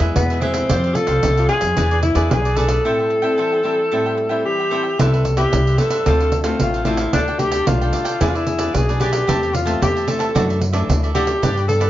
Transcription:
Already playing: E3
0.00 E2 G#3 B3 E4 G#4 B4 E5, pandeiro
0.15 E2 B2 B3, pandeiro
0.30 G#4 B4 E5, pandeiro
0.41 G#3 B3 C4 E4 G#4 B4 E5, pandeiro
0.54 G#4 B4 E5, pandeiro
0.69 F2 F3 G3 C4 F4 G4 C5 F5, pandeiro
0.84 G4 C5 F5, pandeiro
0.95 G3 C4 F4 A4, muted cavaquinho stroke, pandeiro
1.07 C2 G4 C5 F5, pandeiro
1.23 C2 C3 F4 G4 C5 F5, pandeiro
1.37 G3 C4 F4 G4 C5 F5, pandeiro
1.49 F4 G4 G#4 C5 F5, pandeiro
1.61 F2, pandeiro
1.77 E2 E3 B3 D4 E4 G#4 B4 D5, pandeiro
1.91 G#4 B4 D5, pandeiro
2.03 E4, muted cavaquinho stroke, pandeiro
2.15 E2 B3 D4 G#4 B4 D5, pandeiro
2.31 B1 B2 G#4, pandeiro
2.45 G#4 B4 D5, pandeiro
2.56 B3 D4 E4 G#4 A4 B4 D5, pandeiro
2.68 G#4 B4 D5, pandeiro
2.84 A2 G3 C4 E4 A4 C5 E5 G5
2.99 C5 E5 G5
3.10 muted cavaquinho stroke
3.22 G3 C4 E4 C5 E5 G5
3.38 E3 A4 C5 E5 G5
3.52 C5 E5 G5
3.63 G3 C4 E4 A4 C5 E5 G5
3.91 A2 G3 C4 E4 A4 C5 E5 G5
4.06 C5 E5 G5
4.17 muted cavaquinho stroke
4.29 G3 C4 E4 C5 E5 G5
4.46 E3 G4
4.60 C5 E5 G5
4.71 G3 C4 E4 A4 C5 E5 G5
4.83 C5 E5 G5
4.99 C2 C3 G3 B3 E4 G4 A4 B4 C5 E5, pandeiro
5.13 B4 C5 E5, pandeiro
5.25 muted cavaquinho stroke, pandeiro
5.37 G3 B3 E4 G4 B4 C5 E5, pandeiro
5.52 C2 G2, pandeiro
5.67 B4 C5 E5, pandeiro
5.78 G3 B3 E4 G4 A4 B4 C5 E5, pandeiro
5.90 B4 C5 E5, pandeiro
6.06 D2 D3 A3 C4 D4 F4 A4 C5 F5, pandeiro
6.20 A4 C5 F5, pandeiro
6.32 muted cavaquinho stroke, pandeiro
6.44 A3 C4 F4 A4 C5 F5, pandeiro
6.60 A1 A2 F4, pandeiro
6.74 A4 C5 F5, pandeiro
6.85 A3 C4 D4 E4 F4 A4 C5 F5, pandeiro
6.97 A4 C5 F5, pandeiro
7.13 D2 D3 G3 A3 D4 A4 D5 G5, pandeiro
7.28 A4 D5 G5, pandeiro
7.39 G3 A3 D4 G4, muted cavaquinho stroke, pandeiro
7.51 A4 D5 G5, pandeiro
7.67 B1 D3 G3 A3 D4 F4, pandeiro
7.81 A4 D5 G5, pandeiro
7.93 D4 A4 D5 G5, pandeiro
8.04 A4 D5 G5, pandeiro
8.20 E2 E3 B3 D4 E4 G#4 B4 D5, pandeiro
8.28 F4
8.35 E4 G#4 B4 D5, pandeiro
8.47 B3 D4 G#4, muted cavaquinho stroke, pandeiro
8.58 G#4 B4 D5, pandeiro
8.74 B1 B2 G#4, pandeiro
8.88 B3 D4 G#4 B4 D5, pandeiro
9.00 E4 G4 G#4 B4 D5, pandeiro
9.12 G#4 B4 D5, pandeiro
9.27 E2 E3 A3 C4 G4 C5 E5 A5, pandeiro
9.42 C5 E5 A5, pandeiro
9.53 F4, muted cavaquinho stroke, pandeiro
9.66 A3 C4 G4 C5 E5 A5, pandeiro
9.82 E2 E3 G4, pandeiro
9.95 C5 E5 A5, pandeiro
10.07 A3 C4 G4 A4 C5 E5 A5, pandeiro
10.19 C5 E5 A5, pandeiro
10.35 F#2 E3 A3 D4 F#4 A4 D5 E5, pandeiro
10.49 A4 D5 E5, pandeiro
10.61 muted cavaquinho stroke, pandeiro
10.73 E3 A3 D4 A4 D5 E5, pandeiro
10.89 D2 F#2, pandeiro
11.03 A4 D5 E5, pandeiro
11.15 E3 A3 D4 F#4 G4 A4 D5 E5, pandeiro
11.27 A4 D5 E5, pandeiro
11.42 G2 G3 B3 D4 G4 B4 D5, pandeiro
11.57 G4 B4 D5, pandeiro
11.68 G3 B3 D4 A4, muted cavaquinho stroke, pandeiro
11.80 G4 B4 D5, pandeiro

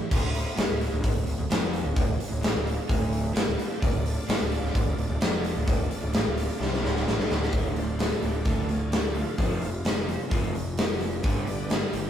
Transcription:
0.10 D1 D2, kick, crash
0.23 D1 D2
0.35 open hi-hat
0.57 G1 G2, snare, open hi-hat
0.69 D1 D2
0.81 open hi-hat
0.92 D1 D2
1.04 G#1 G#2, kick, open hi-hat
1.15 D1 D2
1.26 D1 D2, open hi-hat
1.38 D1 D2
1.50 F1 F2, snare, open hi-hat
1.74 open hi-hat
1.84 D1 D2
1.96 D1 D2, kick, open hi-hat
2.08 D1 D2
2.20 muted overdriven electric guitar stroke, muted fingered electric bass stroke, open hi-hat
2.29 D1 D2
2.41 A1 A2, snare, open hi-hat
2.54 D1 D2
2.67 open hi-hat
2.89 D1 D2, kick, open hi-hat
3.13 open hi-hat
3.34 G1 G2, snare, open hi-hat
3.47 D1 D2
3.52 B3
3.56 C4 D4, muted overdriven electric guitar stroke, muted fingered electric bass stroke, open hi-hat
3.61 E4 F4
3.66 G4 A4
3.73 B4 C5
3.78 D5 E5
3.82 D1 D2 A3 D4 F4 D5, kick, open hi-hat
3.93 D1 D2
4.06 open hi-hat
4.28 G1 G2, snare, open hi-hat
4.39 D1 D2
4.52 open hi-hat
4.62 D1 D2, snare
4.74 G#1 G#2, kick, open hi-hat
4.85 D1 D2
4.97 D1 D2, open hi-hat
5.08 D1 D2
5.21 F1 F2, snare, open hi-hat
5.44 open hi-hat
5.55 D1 D2
5.66 D1 D2, kick, open hi-hat
5.79 D1 D2
5.91 muted overdriven electric guitar stroke, muted fingered electric bass stroke, open hi-hat
6.02 D1 D2
6.13 A1 A2, snare, open hi-hat
6.25 D1 D2
6.37 open hi-hat
6.60 C2 C3, snare
6.73 snare
6.82 D1 D2, snare
6.96 snare
7.05 A1 A2, snare
7.17 G1 G2, snare
7.29 D1 D2, snare
7.43 snare
7.52 D1 D2 A2 D3, kick, open hi-hat
7.76 D2 A2 F3 A3 D4 C5, open hi-hat
7.99 D2 A2 A4, snare, open hi-hat
8.22 D1 D2 A2 G4, open hi-hat
8.45 D2 A2 D3 A4, kick, open hi-hat
8.69 D2 A2 G#4, open hi-hat
8.92 D2 A2 G4, snare, open hi-hat
9.15 D2 A2 F4, open hi-hat
9.38 F1 F2 C3 F3 A3 C4 D4, kick, open hi-hat
9.61 F2 C3 F4, open hi-hat
9.84 F2 C3 D4, snare, open hi-hat
10.08 F2 C3 C4, open hi-hat
10.29 F1 F2 C3 F3 A3 C4, kick, open hi-hat
10.53 F2 C3, open hi-hat
10.78 F2 C3, snare, open hi-hat
11.01 F2 C3, open hi-hat
11.21 G1 G2 D3 G3 B3 D4, kick, open hi-hat
11.45 G2 D3 D5, open hi-hat
11.70 G2 D3 A4, snare, open hi-hat
11.93 G1 G2 D3 G4, open hi-hat

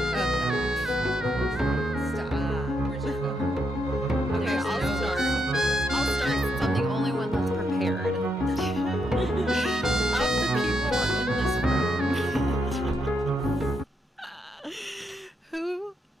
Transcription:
Already playing: D#3 G#3 B3 F5
0.14 B3 D#5
0.24 B1
0.34 frame drum
0.41 B2
0.50 G#4 C#5
0.60 B1
0.78 B1
0.85 B1 B3 B4
0.96 G#1
1.05 F#4, frame drum
1.21 B2 B3 A#4
1.32 B1
1.41 F#4
1.50 B1
1.56 C#2 C#3 C#4 C5, frame drum
1.76 D#2 G#4
1.94 C#4 A#4, frame drum
2.14 G#4
2.30 C#2 C#4, frame drum
2.50 G#4
2.67 C#4
2.75 C#2
2.85 frame drum
2.93 C#2
3.03 G#4
3.21 C#3, frame drum
3.39 F2 C#4
3.57 C#2 G#4, frame drum
3.75 C#4
3.83 C#2
3.92 G#4, frame drum
4.02 C#3
4.09 C#2 F3 C4, frame drum
4.28 F2 G#4
4.46 C#4 C5
4.64 G#4 D#5
4.81 C#2 C#4 F5, frame drum
5.00 G#4
5.16 C4 F#5
5.27 C#2
5.36 frame drum
5.45 C#3
5.53 G#4 G#5
5.62 C#2
5.79 C#2
5.89 C#2 C#4 F5
5.99 C2
6.08 G#4, frame drum
6.25 C#3 C#4 D#5
6.34 C#2
6.43 G#4 C#5
6.52 C#2
6.60 F#2 F#3 C#4 D#4 A#4, frame drum
6.78 C3 A#4
6.96 C#4
7.15 G#4
7.32 F#2 C#4, frame drum
7.51 A#4
7.69 C#4
7.77 F#2
7.87 frame drum
7.95 F#2
8.05 A#4
8.22 F#3
8.40 C#2 C#4
8.58 F#2 F#4, frame drum
8.76 C#4
8.84 F#2
8.93 G#4
9.02 C2
9.10 B1 G#3 B3, frame drum
9.29 D#2 G#4
9.47 B3 B4
9.65 F#4 D#5
9.83 B1 B3 F5, frame drum
10.00 G#4
10.19 B3 D#5
10.29 B1
10.37 frame drum
10.46 B2
10.55 G#4 C#5
10.65 B1
10.83 B1
10.91 B1 B3 B4
11.01 G#1
11.09 F#4, frame drum
11.27 B2 B3 C#5
11.37 B1
11.45 F#4
11.54 B1
11.62 C#2 C3 C#3 C4 F4 D#5, frame drum
11.81 F2 G#4
11.99 C#4 C#5
12.17 G#4
12.35 C#2 C#4, frame drum
12.53 G#4
12.71 C4, frame drum
12.81 C#2
12.88 frame drum
12.98 C#2
13.07 G#4, frame drum
13.25 C#3
13.43 G#1 C#4
13.61 C#2 G#4, frame drum
13.79 D#2 C#4, frame drum

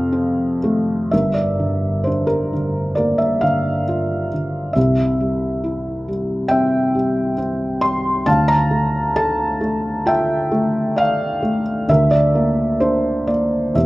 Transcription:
Already playing: F2 C3 A4 F5
0.12 C4
0.64 A3
1.11 G1 G2 A#4 E5
1.34 D5
1.59 D3
2.04 D4 C5
2.27 A#4
2.53 D3
2.95 A#3 A#4 D5
3.18 E5
3.41 D3 F5
3.88 F4
4.33 D3
4.73 C2 C3 G4 E5
5.20 G3
5.64 E4
6.08 G3
6.48 C4 E5 G5
6.95 G3
7.38 C4
7.81 G3 C6
8.26 D2 D3 F5 A5
8.48 A#5
8.71 A3
9.16 A4 A5
9.61 A3
10.06 F4 E5 G5
10.52 A3
10.96 D5 F5
11.43 A3
11.89 D2 D3 A#4 E5
12.11 D5
12.35 A#3
12.80 D4 C5
13.27 A#3 D5
13.75 E1 E2 G4 E5

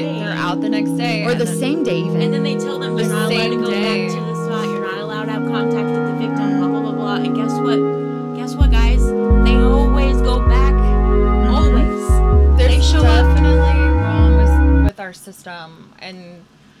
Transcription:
Already playing: E3 C#4 D#4 B4
1.16 G#3 F#4 A#4
4.89 D#3 B3 C#4 A#4
6.75 G#4
8.61 G#1 G#3 B3 F#4 A#4
9.30 G#1
10.47 G#1 G#4
11.28 A#1
11.63 G#1
12.09 G#1
12.32 C#2 E3 C#4 D#4 B4
13.02 C#2
13.95 G#2
14.19 C#2

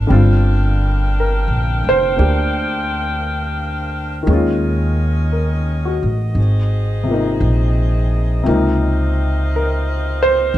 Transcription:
Already playing: A#3 D4 A#4
0.07 G1 D3 G3 C4 F5 G5
0.12 F4
1.20 A#4
1.48 A#1
1.84 F1
1.89 C5
2.16 D2 A#3 D4 G4
4.23 D#3 G#3
4.27 D#2 C#4 D#5
4.33 F4
5.33 A#4
5.85 F#4
6.03 A1
6.35 G#1 C4 G#4
7.03 C3 F3
7.10 A#3 D#4
7.40 A#1
8.43 C#2 C3 F3 A#3 C4 C5 F5
8.48 D#4
9.56 A#4
10.23 C5
10.54 G#1

